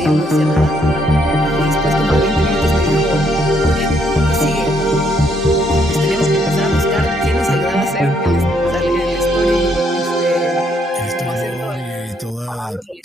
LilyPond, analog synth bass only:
\new Staff \with { instrumentName = "Analog synth bass" } { \clef bass \time 4/4 \key f \dorian \tempo 4 = 117 ees16 r16 ees8 ees,8 ees,8 ees,8 ees16 r16 ees16 r16 ees8 | ees,8 ees,8 ees,8 ees16 r16 ees16 r16 ees8 ees,8 ees,8 | ees,8 ees16 r16 ees16 r16 ees8 ees,8 ees,8 ees,8 ees16 r16 | ees16 r16 ees8 ees,8 ees,8 ees,8 d16 r16 g16 r16 d16 r16 |
f,8 r2. r8 | r1 | }